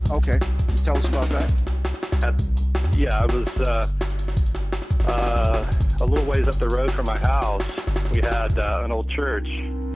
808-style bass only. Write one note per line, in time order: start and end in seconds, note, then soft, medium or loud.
0.06 0.58 C2 loud
0.69 1.93 C2 loud
2.12 2.38 C2 medium
2.39 2.86 C2 medium
2.84 2.92 F2 loud
2.93 3.45 G1 loud
3.56 4.81 G1 medium
5.00 5.35 G1 medium
5.36 5.44 A1 loud
5.44 5.79 F1 medium
5.80 6.33 G1 loud
6.44 7.68 G1 medium
7.87 8.51 G1 medium
8.50 8.66 F1 loud
8.68 9.94 C2 medium